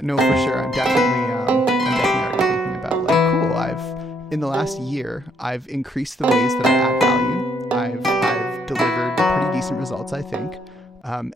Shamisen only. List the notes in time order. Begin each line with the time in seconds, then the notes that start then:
0.19 C4
0.56 B3
0.86 C4
0.95 B3
1.48 C4
1.67 B3
2.04 G3
2.33 G3
2.39 F#3
2.91 F#3
3.08 E3
4.54 G3
6.24 C4
6.28 B3
6.65 C4
7.03 B3
7.71 B3
8.08 G3
8.28 F#3
8.81 E3
9.18 E3
9.38 F3
9.51 F#3
10.34 F#3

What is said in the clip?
No, for sure. I'm definitely. Um, I'm definitely already thinking about like, cool. I've in the last year, I've increased the ways that I add value. I've I've delivered pretty decent results, I think. Um,